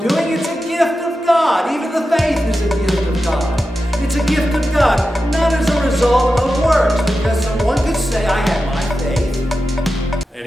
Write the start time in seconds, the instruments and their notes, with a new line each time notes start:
Already playing: 808-style bass A#1, synth drone A#3 F4 C5
0.10 snare, closed hi-hat
0.19 low woodblock
0.36 snare
0.44 closed hi-hat, low woodblock
0.62 closed hi-hat
2.19 808-style bass A#1, synth drone A#3 F4 C5, kick, closed hi-hat
2.36 closed hi-hat, low woodblock
2.54 closed hi-hat
2.71 closed hi-hat, low woodblock
2.89 snare, closed hi-hat
2.98 low woodblock
3.15 snare
3.23 closed hi-hat
3.32 low woodblock
3.41 closed hi-hat
3.58 808-style bass A#1, kick, closed hi-hat, low woodblock
3.76 closed hi-hat
3.93 closed hi-hat, low woodblock
4.10 closed hi-hat
4.19 low woodblock
4.28 snare, closed hi-hat
4.54 low woodblock
4.63 closed hi-hat
4.80 808-style bass F1, kick, closed hi-hat, low woodblock
4.98 808-style bass A#1, synth drone C#5, kick, closed hi-hat
5.15 closed hi-hat, low woodblock
5.33 closed hi-hat
5.42 low woodblock
5.50 closed hi-hat
5.67 snare, closed hi-hat
5.77 low woodblock
5.94 snare
6.02 closed hi-hat, low woodblock
6.20 closed hi-hat
6.37 808-style bass A#1, kick, closed hi-hat, low woodblock
6.46 snare
6.55 closed hi-hat
6.64 kick, low woodblock
6.72 closed hi-hat
6.90 closed hi-hat
6.99 low woodblock
7.07 snare, closed hi-hat
7.24 808-style bass C#2, low woodblock
7.42 808-style bass F1, closed hi-hat
7.59 808-style bass A#1, kick, closed hi-hat, low woodblock
7.76 808-style bass F1, synth drone F3 C4, kick, closed hi-hat
7.94 closed hi-hat, low woodblock
8.12 closed hi-hat
8.29 closed hi-hat, low woodblock
8.47 snare, closed hi-hat
8.56 low woodblock
8.73 snare
8.82 closed hi-hat
8.90 low woodblock
8.99 closed hi-hat
9.16 808-style bass F1, kick, closed hi-hat, low woodblock
9.34 closed hi-hat
9.51 closed hi-hat, low woodblock
9.69 closed hi-hat
9.78 low woodblock
9.86 snare, closed hi-hat
10.13 low woodblock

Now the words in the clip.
doing, it's a gift of God. Even the faith is a gift of God. It's a gift of God, not as a result of works, because someone could say, I had my faith at